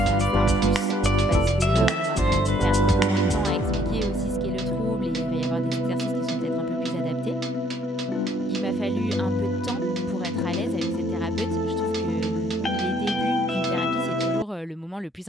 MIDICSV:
0, 0, Header, 1, 8, 480
1, 0, Start_track
1, 0, Key_signature, 0, "major"
1, 0, Tempo, 566038
1, 1124, Time_signature, 4, 2, 24, 8
1, 12229, End_track
2, 0, Start_track
2, 0, Title_t, "Pedal steel guitar"
2, 0, Program_c, 0, 26
2, 0, Note_on_c, 0, 77, 103
2, 155, Note_off_c, 0, 77, 0
2, 176, Note_on_c, 0, 74, 88
2, 617, Note_off_c, 0, 74, 0
2, 897, Note_on_c, 0, 74, 106
2, 1337, Note_off_c, 0, 74, 0
2, 1375, Note_on_c, 0, 76, 107
2, 1593, Note_off_c, 0, 76, 0
2, 1616, Note_on_c, 0, 76, 107
2, 1833, Note_off_c, 0, 76, 0
2, 1854, Note_on_c, 0, 72, 89
2, 2072, Note_off_c, 0, 72, 0
2, 2107, Note_on_c, 0, 71, 78
2, 2782, Note_off_c, 0, 71, 0
2, 10730, Note_on_c, 0, 79, 90
2, 11076, Note_off_c, 0, 79, 0
2, 11086, Note_on_c, 0, 79, 87
2, 11434, Note_off_c, 0, 79, 0
2, 11437, Note_on_c, 0, 76, 74
2, 11664, Note_off_c, 0, 76, 0
2, 11683, Note_on_c, 0, 76, 72
2, 12229, Note_off_c, 0, 76, 0
2, 12229, End_track
3, 0, Start_track
3, 0, Title_t, "Analog synth pad"
3, 0, Program_c, 1, 89
3, 0, Note_on_c, 1, 55, 81
3, 0, Note_on_c, 1, 65, 73
3, 0, Note_on_c, 1, 71, 85
3, 1108, Note_off_c, 1, 55, 0
3, 1109, Note_off_c, 1, 71, 0
3, 1110, Note_off_c, 1, 65, 0
3, 1128, Note_on_c, 1, 53, 75
3, 1128, Note_on_c, 1, 64, 75
3, 1131, Note_on_c, 1, 69, 79
3, 2076, Note_off_c, 1, 53, 0
3, 2076, Note_off_c, 1, 64, 0
3, 2078, Note_off_c, 1, 69, 0
3, 2084, Note_on_c, 1, 55, 82
3, 2084, Note_on_c, 1, 65, 69
3, 2086, Note_on_c, 1, 71, 84
3, 3034, Note_off_c, 1, 55, 0
3, 3034, Note_off_c, 1, 65, 0
3, 3035, Note_off_c, 1, 71, 0
3, 3046, Note_on_c, 1, 71, 64
3, 3047, Note_on_c, 1, 48, 72
3, 3048, Note_on_c, 1, 76, 73
3, 6851, Note_off_c, 1, 48, 0
3, 6851, Note_off_c, 1, 71, 0
3, 6852, Note_off_c, 1, 76, 0
3, 6884, Note_on_c, 1, 53, 69
3, 6885, Note_on_c, 1, 43, 75
3, 6885, Note_on_c, 1, 71, 81
3, 8785, Note_off_c, 1, 43, 0
3, 8785, Note_off_c, 1, 53, 0
3, 8785, Note_off_c, 1, 71, 0
3, 8809, Note_on_c, 1, 41, 72
3, 8811, Note_on_c, 1, 69, 81
3, 10707, Note_off_c, 1, 41, 0
3, 10708, Note_off_c, 1, 69, 0
3, 10729, Note_on_c, 1, 64, 78
3, 10729, Note_on_c, 1, 71, 64
3, 10731, Note_on_c, 1, 48, 72
3, 12229, Note_off_c, 1, 48, 0
3, 12229, Note_off_c, 1, 64, 0
3, 12229, Note_off_c, 1, 71, 0
3, 12229, End_track
4, 0, Start_track
4, 0, Title_t, "Tine electric piano"
4, 0, Program_c, 2, 4
4, 0, Note_on_c, 2, 55, 80
4, 0, Note_on_c, 2, 59, 71
4, 0, Note_on_c, 2, 62, 71
4, 0, Note_on_c, 2, 65, 74
4, 0, Note_on_c, 2, 74, 90
4, 249, Note_off_c, 2, 55, 0
4, 253, Note_off_c, 2, 59, 0
4, 256, Note_off_c, 2, 62, 0
4, 262, Note_off_c, 2, 65, 0
4, 264, Note_off_c, 2, 74, 0
4, 278, Note_on_c, 2, 55, 91
4, 284, Note_on_c, 2, 59, 84
4, 294, Note_on_c, 2, 62, 88
4, 299, Note_on_c, 2, 65, 90
4, 307, Note_on_c, 2, 71, 100
4, 734, Note_off_c, 2, 55, 0
4, 737, Note_off_c, 2, 59, 0
4, 742, Note_off_c, 2, 62, 0
4, 744, Note_off_c, 2, 65, 0
4, 748, Note_off_c, 2, 71, 0
4, 757, Note_on_c, 2, 55, 84
4, 764, Note_on_c, 2, 59, 74
4, 768, Note_on_c, 2, 62, 73
4, 776, Note_on_c, 2, 65, 75
4, 788, Note_on_c, 2, 71, 86
4, 1090, Note_off_c, 2, 55, 0
4, 1093, Note_off_c, 2, 59, 0
4, 1095, Note_off_c, 2, 62, 0
4, 1099, Note_off_c, 2, 65, 0
4, 1105, Note_off_c, 2, 71, 0
4, 1112, Note_on_c, 2, 53, 99
4, 1116, Note_on_c, 2, 57, 82
4, 1127, Note_on_c, 2, 60, 87
4, 1135, Note_on_c, 2, 64, 87
4, 1142, Note_on_c, 2, 69, 104
4, 1201, Note_off_c, 2, 53, 0
4, 1203, Note_off_c, 2, 57, 0
4, 1208, Note_off_c, 2, 60, 0
4, 1213, Note_off_c, 2, 64, 0
4, 1216, Note_off_c, 2, 69, 0
4, 1478, Note_on_c, 2, 53, 87
4, 1483, Note_on_c, 2, 57, 79
4, 1494, Note_on_c, 2, 60, 78
4, 1499, Note_on_c, 2, 64, 77
4, 1510, Note_on_c, 2, 69, 89
4, 1604, Note_off_c, 2, 53, 0
4, 1606, Note_off_c, 2, 57, 0
4, 1612, Note_off_c, 2, 60, 0
4, 1615, Note_off_c, 2, 64, 0
4, 1620, Note_off_c, 2, 69, 0
4, 1825, Note_on_c, 2, 55, 79
4, 1836, Note_on_c, 2, 59, 78
4, 1842, Note_on_c, 2, 62, 72
4, 1850, Note_on_c, 2, 65, 74
4, 1859, Note_on_c, 2, 74, 94
4, 2171, Note_off_c, 2, 55, 0
4, 2176, Note_off_c, 2, 59, 0
4, 2179, Note_off_c, 2, 62, 0
4, 2183, Note_off_c, 2, 65, 0
4, 2188, Note_off_c, 2, 74, 0
4, 2194, Note_on_c, 2, 55, 93
4, 2202, Note_on_c, 2, 59, 84
4, 2213, Note_on_c, 2, 62, 84
4, 2220, Note_on_c, 2, 65, 81
4, 2227, Note_on_c, 2, 71, 102
4, 2417, Note_off_c, 2, 55, 0
4, 2421, Note_off_c, 2, 59, 0
4, 2426, Note_off_c, 2, 62, 0
4, 2430, Note_off_c, 2, 65, 0
4, 2433, Note_off_c, 2, 71, 0
4, 2435, Note_on_c, 2, 55, 86
4, 2443, Note_on_c, 2, 59, 82
4, 2448, Note_on_c, 2, 62, 81
4, 2459, Note_on_c, 2, 65, 86
4, 2465, Note_on_c, 2, 71, 96
4, 2769, Note_off_c, 2, 55, 0
4, 2773, Note_off_c, 2, 59, 0
4, 2775, Note_off_c, 2, 62, 0
4, 2780, Note_on_c, 2, 55, 70
4, 2781, Note_off_c, 2, 65, 0
4, 2784, Note_off_c, 2, 71, 0
4, 2787, Note_on_c, 2, 59, 71
4, 2796, Note_on_c, 2, 62, 65
4, 2803, Note_on_c, 2, 65, 64
4, 2810, Note_on_c, 2, 71, 84
4, 2888, Note_off_c, 2, 55, 0
4, 2892, Note_off_c, 2, 59, 0
4, 2896, Note_off_c, 2, 62, 0
4, 2899, Note_off_c, 2, 65, 0
4, 2903, Note_off_c, 2, 71, 0
4, 2913, Note_on_c, 2, 55, 79
4, 2921, Note_on_c, 2, 59, 78
4, 2927, Note_on_c, 2, 62, 75
4, 2935, Note_on_c, 2, 65, 77
4, 2941, Note_on_c, 2, 69, 95
4, 3001, Note_off_c, 2, 55, 0
4, 3011, Note_on_c, 2, 55, 67
4, 3012, Note_off_c, 2, 59, 0
4, 3015, Note_off_c, 2, 62, 0
4, 3019, Note_off_c, 2, 65, 0
4, 3022, Note_off_c, 2, 69, 0
4, 3025, Note_on_c, 2, 59, 57
4, 3057, Note_on_c, 2, 64, 56
4, 3070, Note_on_c, 2, 71, 72
4, 6840, Note_off_c, 2, 55, 0
4, 6847, Note_off_c, 2, 59, 0
4, 6855, Note_on_c, 2, 55, 65
4, 6863, Note_off_c, 2, 64, 0
4, 6866, Note_on_c, 2, 59, 60
4, 6870, Note_off_c, 2, 71, 0
4, 6884, Note_on_c, 2, 62, 61
4, 6898, Note_on_c, 2, 65, 62
4, 6912, Note_on_c, 2, 71, 68
4, 8762, Note_off_c, 2, 55, 0
4, 8768, Note_off_c, 2, 59, 0
4, 8770, Note_on_c, 2, 57, 62
4, 8777, Note_off_c, 2, 62, 0
4, 8784, Note_off_c, 2, 65, 0
4, 8787, Note_on_c, 2, 60, 60
4, 8791, Note_off_c, 2, 71, 0
4, 8803, Note_on_c, 2, 64, 58
4, 8817, Note_on_c, 2, 53, 56
4, 8830, Note_on_c, 2, 72, 67
4, 10679, Note_off_c, 2, 57, 0
4, 10688, Note_off_c, 2, 60, 0
4, 10691, Note_on_c, 2, 55, 65
4, 10696, Note_off_c, 2, 64, 0
4, 10703, Note_off_c, 2, 53, 0
4, 10707, Note_on_c, 2, 59, 61
4, 10710, Note_off_c, 2, 72, 0
4, 10737, Note_on_c, 2, 64, 61
4, 10755, Note_on_c, 2, 71, 70
4, 12229, Note_off_c, 2, 55, 0
4, 12229, Note_off_c, 2, 59, 0
4, 12229, Note_off_c, 2, 64, 0
4, 12229, Note_off_c, 2, 71, 0
4, 12229, End_track
5, 0, Start_track
5, 0, Title_t, "Kalimba"
5, 0, Program_c, 3, 108
5, 3041, Note_on_c, 3, 59, 72
5, 3163, Note_off_c, 3, 59, 0
5, 3276, Note_on_c, 3, 64, 62
5, 3394, Note_off_c, 3, 64, 0
5, 3514, Note_on_c, 3, 59, 66
5, 3633, Note_off_c, 3, 59, 0
5, 3759, Note_on_c, 3, 59, 61
5, 3882, Note_off_c, 3, 59, 0
5, 3996, Note_on_c, 3, 64, 67
5, 4114, Note_off_c, 3, 64, 0
5, 4241, Note_on_c, 3, 59, 63
5, 4356, Note_off_c, 3, 59, 0
5, 4481, Note_on_c, 3, 59, 68
5, 4603, Note_off_c, 3, 59, 0
5, 4720, Note_on_c, 3, 64, 61
5, 4836, Note_off_c, 3, 64, 0
5, 4962, Note_on_c, 3, 59, 68
5, 5077, Note_off_c, 3, 59, 0
5, 5206, Note_on_c, 3, 59, 67
5, 5325, Note_off_c, 3, 59, 0
5, 5442, Note_on_c, 3, 64, 69
5, 5557, Note_off_c, 3, 64, 0
5, 5687, Note_on_c, 3, 59, 65
5, 5799, Note_off_c, 3, 59, 0
5, 5926, Note_on_c, 3, 59, 66
5, 6045, Note_off_c, 3, 59, 0
5, 6166, Note_on_c, 3, 64, 64
5, 6279, Note_off_c, 3, 64, 0
5, 6399, Note_on_c, 3, 59, 68
5, 6516, Note_off_c, 3, 59, 0
5, 6641, Note_on_c, 3, 59, 65
5, 6763, Note_off_c, 3, 59, 0
5, 6884, Note_on_c, 3, 65, 74
5, 6998, Note_off_c, 3, 65, 0
5, 7123, Note_on_c, 3, 59, 66
5, 7238, Note_off_c, 3, 59, 0
5, 7362, Note_on_c, 3, 59, 70
5, 7483, Note_off_c, 3, 59, 0
5, 7605, Note_on_c, 3, 65, 67
5, 7718, Note_off_c, 3, 65, 0
5, 7846, Note_on_c, 3, 59, 65
5, 7959, Note_off_c, 3, 59, 0
5, 8087, Note_on_c, 3, 59, 63
5, 8205, Note_off_c, 3, 59, 0
5, 8325, Note_on_c, 3, 65, 67
5, 8438, Note_off_c, 3, 65, 0
5, 8566, Note_on_c, 3, 59, 66
5, 8679, Note_off_c, 3, 59, 0
5, 8804, Note_on_c, 3, 57, 76
5, 8924, Note_off_c, 3, 57, 0
5, 9043, Note_on_c, 3, 64, 66
5, 9158, Note_off_c, 3, 64, 0
5, 9277, Note_on_c, 3, 57, 66
5, 9394, Note_off_c, 3, 57, 0
5, 9520, Note_on_c, 3, 57, 64
5, 9642, Note_off_c, 3, 57, 0
5, 9762, Note_on_c, 3, 64, 63
5, 9877, Note_off_c, 3, 64, 0
5, 10003, Note_on_c, 3, 57, 62
5, 10118, Note_off_c, 3, 57, 0
5, 10244, Note_on_c, 3, 57, 69
5, 10364, Note_off_c, 3, 57, 0
5, 10479, Note_on_c, 3, 64, 62
5, 10595, Note_off_c, 3, 64, 0
5, 10716, Note_on_c, 3, 64, 77
5, 10840, Note_off_c, 3, 64, 0
5, 10956, Note_on_c, 3, 59, 66
5, 11080, Note_off_c, 3, 59, 0
5, 11201, Note_on_c, 3, 64, 70
5, 11316, Note_off_c, 3, 64, 0
5, 11443, Note_on_c, 3, 64, 63
5, 11564, Note_off_c, 3, 64, 0
5, 11678, Note_on_c, 3, 59, 64
5, 11801, Note_off_c, 3, 59, 0
5, 11919, Note_on_c, 3, 64, 66
5, 12035, Note_off_c, 3, 64, 0
5, 12160, Note_on_c, 3, 64, 72
5, 12229, Note_off_c, 3, 64, 0
5, 12229, End_track
6, 0, Start_track
6, 0, Title_t, "Fretless electric bass"
6, 0, Program_c, 4, 35
6, 0, Note_on_c, 4, 31, 86
6, 227, Note_off_c, 4, 31, 0
6, 289, Note_on_c, 4, 31, 75
6, 451, Note_off_c, 4, 31, 0
6, 530, Note_on_c, 4, 31, 82
6, 608, Note_off_c, 4, 31, 0
6, 875, Note_on_c, 4, 31, 93
6, 1050, Note_off_c, 4, 31, 0
6, 1125, Note_on_c, 4, 29, 101
6, 1487, Note_off_c, 4, 29, 0
6, 1487, Note_on_c, 4, 36, 87
6, 1567, Note_off_c, 4, 36, 0
6, 1842, Note_on_c, 4, 31, 88
6, 2147, Note_off_c, 4, 31, 0
6, 2212, Note_on_c, 4, 31, 77
6, 2451, Note_on_c, 4, 43, 90
6, 2464, Note_off_c, 4, 31, 0
6, 2803, Note_off_c, 4, 43, 0
6, 2803, Note_on_c, 4, 38, 79
6, 2973, Note_off_c, 4, 38, 0
6, 12229, End_track
7, 0, Start_track
7, 0, Title_t, "Impact"
7, 0, Program_c, 5, 103
7, 3041, Note_on_c, 5, 60, 57
7, 4963, Note_off_c, 5, 60, 0
7, 12229, End_track
8, 0, Start_track
8, 0, Title_t, "Drums"
8, 49, Note_on_c, 9, 36, 59
8, 52, Note_on_c, 9, 42, 55
8, 55, Note_on_c, 9, 69, 30
8, 134, Note_off_c, 9, 36, 0
8, 137, Note_off_c, 9, 42, 0
8, 139, Note_off_c, 9, 69, 0
8, 167, Note_on_c, 9, 69, 42
8, 251, Note_off_c, 9, 69, 0
8, 403, Note_on_c, 9, 36, 105
8, 407, Note_on_c, 9, 69, 66
8, 488, Note_off_c, 9, 36, 0
8, 492, Note_off_c, 9, 69, 0
8, 527, Note_on_c, 9, 42, 58
8, 529, Note_on_c, 9, 69, 31
8, 611, Note_off_c, 9, 42, 0
8, 614, Note_off_c, 9, 69, 0
8, 643, Note_on_c, 9, 26, 96
8, 645, Note_on_c, 9, 69, 39
8, 728, Note_off_c, 9, 26, 0
8, 730, Note_off_c, 9, 69, 0
8, 765, Note_on_c, 9, 42, 42
8, 850, Note_off_c, 9, 42, 0
8, 881, Note_on_c, 9, 69, 68
8, 966, Note_off_c, 9, 69, 0
8, 1006, Note_on_c, 9, 42, 51
8, 1008, Note_on_c, 9, 69, 28
8, 1091, Note_off_c, 9, 42, 0
8, 1093, Note_off_c, 9, 69, 0
8, 1121, Note_on_c, 9, 69, 46
8, 1124, Note_on_c, 9, 36, 109
8, 1206, Note_off_c, 9, 69, 0
8, 1208, Note_off_c, 9, 36, 0
8, 1248, Note_on_c, 9, 42, 45
8, 1250, Note_on_c, 9, 69, 29
8, 1333, Note_off_c, 9, 42, 0
8, 1335, Note_off_c, 9, 69, 0
8, 1362, Note_on_c, 9, 69, 73
8, 1447, Note_off_c, 9, 69, 0
8, 1489, Note_on_c, 9, 42, 55
8, 1491, Note_on_c, 9, 69, 30
8, 1574, Note_off_c, 9, 42, 0
8, 1576, Note_off_c, 9, 69, 0
8, 1596, Note_on_c, 9, 26, 98
8, 1598, Note_on_c, 9, 69, 40
8, 1681, Note_off_c, 9, 26, 0
8, 1683, Note_off_c, 9, 69, 0
8, 1728, Note_on_c, 9, 69, 28
8, 1813, Note_off_c, 9, 69, 0
8, 1835, Note_on_c, 9, 69, 66
8, 1843, Note_on_c, 9, 36, 104
8, 1920, Note_off_c, 9, 69, 0
8, 1928, Note_off_c, 9, 36, 0
8, 1968, Note_on_c, 9, 42, 57
8, 1970, Note_on_c, 9, 36, 60
8, 1970, Note_on_c, 9, 69, 31
8, 2052, Note_off_c, 9, 42, 0
8, 2055, Note_off_c, 9, 36, 0
8, 2055, Note_off_c, 9, 69, 0
8, 2080, Note_on_c, 9, 69, 41
8, 2165, Note_off_c, 9, 69, 0
8, 2210, Note_on_c, 9, 69, 27
8, 2295, Note_off_c, 9, 69, 0
8, 2321, Note_on_c, 9, 69, 71
8, 2406, Note_off_c, 9, 69, 0
8, 2448, Note_on_c, 9, 42, 57
8, 2450, Note_on_c, 9, 36, 98
8, 2450, Note_on_c, 9, 69, 33
8, 2533, Note_off_c, 9, 42, 0
8, 2535, Note_off_c, 9, 36, 0
8, 2535, Note_off_c, 9, 69, 0
8, 2562, Note_on_c, 9, 26, 97
8, 2564, Note_on_c, 9, 69, 39
8, 2647, Note_off_c, 9, 26, 0
8, 2649, Note_off_c, 9, 69, 0
8, 2687, Note_on_c, 9, 42, 41
8, 2772, Note_off_c, 9, 42, 0
8, 2802, Note_on_c, 9, 69, 68
8, 2803, Note_on_c, 9, 36, 60
8, 2887, Note_off_c, 9, 69, 0
8, 2888, Note_off_c, 9, 36, 0
8, 2925, Note_on_c, 9, 42, 54
8, 2927, Note_on_c, 9, 69, 29
8, 3010, Note_off_c, 9, 42, 0
8, 3012, Note_off_c, 9, 69, 0
8, 3168, Note_on_c, 9, 42, 36
8, 3252, Note_off_c, 9, 42, 0
8, 3405, Note_on_c, 9, 42, 45
8, 3490, Note_off_c, 9, 42, 0
8, 3887, Note_on_c, 9, 42, 50
8, 3972, Note_off_c, 9, 42, 0
8, 4366, Note_on_c, 9, 42, 48
8, 4451, Note_off_c, 9, 42, 0
8, 4603, Note_on_c, 9, 42, 36
8, 4688, Note_off_c, 9, 42, 0
8, 4847, Note_on_c, 9, 42, 48
8, 4932, Note_off_c, 9, 42, 0
8, 5085, Note_on_c, 9, 42, 39
8, 5170, Note_off_c, 9, 42, 0
8, 5330, Note_on_c, 9, 42, 47
8, 5415, Note_off_c, 9, 42, 0
8, 5813, Note_on_c, 9, 42, 47
8, 5898, Note_off_c, 9, 42, 0
8, 6295, Note_on_c, 9, 42, 48
8, 6380, Note_off_c, 9, 42, 0
8, 6533, Note_on_c, 9, 42, 36
8, 6617, Note_off_c, 9, 42, 0
8, 6774, Note_on_c, 9, 42, 44
8, 6859, Note_off_c, 9, 42, 0
8, 7010, Note_on_c, 9, 42, 38
8, 7095, Note_off_c, 9, 42, 0
8, 7249, Note_on_c, 9, 42, 42
8, 7334, Note_off_c, 9, 42, 0
8, 7728, Note_on_c, 9, 42, 46
8, 7813, Note_off_c, 9, 42, 0
8, 8208, Note_on_c, 9, 42, 50
8, 8293, Note_off_c, 9, 42, 0
8, 8447, Note_on_c, 9, 42, 34
8, 8532, Note_off_c, 9, 42, 0
8, 8690, Note_on_c, 9, 42, 44
8, 8775, Note_off_c, 9, 42, 0
8, 8933, Note_on_c, 9, 42, 36
8, 9017, Note_off_c, 9, 42, 0
8, 9170, Note_on_c, 9, 42, 44
8, 9255, Note_off_c, 9, 42, 0
8, 9649, Note_on_c, 9, 42, 45
8, 9734, Note_off_c, 9, 42, 0
8, 10129, Note_on_c, 9, 42, 44
8, 10214, Note_off_c, 9, 42, 0
8, 10368, Note_on_c, 9, 42, 34
8, 10452, Note_off_c, 9, 42, 0
8, 10604, Note_on_c, 9, 42, 44
8, 10689, Note_off_c, 9, 42, 0
8, 10844, Note_on_c, 9, 42, 35
8, 10929, Note_off_c, 9, 42, 0
8, 11086, Note_on_c, 9, 42, 44
8, 11171, Note_off_c, 9, 42, 0
8, 11567, Note_on_c, 9, 42, 46
8, 11652, Note_off_c, 9, 42, 0
8, 12047, Note_on_c, 9, 42, 45
8, 12131, Note_off_c, 9, 42, 0
8, 12229, End_track
0, 0, End_of_file